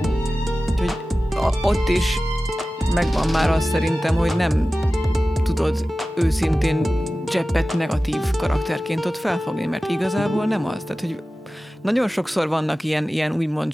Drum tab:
HH |x-----------x-----------x-----------x-----------x-----------x-----------x-----------x-----------|x-----------o-----------x-----------x---x---x---x-----------x--x--x--x--x-----------x-----------|x-----------x-----------x-----------x-----------x-----------x-----------x-----------x-----------|x-----------x-----------x-----------x-----------x-----------x-----------x-----------x-----------|
CP |------------------------------------------------x-----------------------------------------------|------------------------------------------------x-----------------------------------------------|------------------------------------------------x-----------------------------------------------|------------------------------------------------x-----------------------------------------------|
SD |------------------------------------------------------------------------------------------------|------------------------------------------------------------------------o--o--o--o--o--o--o--o--|------------------------------------------------------------------------------------------------|------------------------------------------------------------------------------------------------|
BD |o-----------------------------------o-----------------------o-----------------o-----------o-----|o-----------o-----------------------------------------------o-----------o-----------------------|o-----------------------------------o-----------------------o-----------------o-----------o-----|o-----------o-----------------------------------------------o-----------o-----o-----------------|

HH |x-----------x-----------x-----------x-----------x-----------x-----------x-----------x-----------|------------------------------------------------------------------------------------------------|------------------------------------------------------------------------------------------------|------------------------------------------------------------------------------------------------|
CP |------------------------------------------------x-----------------------------------------------|------------------------------------------------------------------------------------------------|------------------------------------------------------------------------------------------------|------------------------------------------------------------------------------------------------|
SD |------------------------------------------------------------------------------------------------|------------------------------------------------------------------------------------------------|------------------------------------------------------------------------------------------------|------------------------------------------------------------------------------------------------|
BD |o-----------------------------------o-----------------------o-----------------o-----------o-----|------------------------------------------------------------------------------------------------|------------------------------------------------------------------------------------------------|------------------------------------------------------------------------------------------------|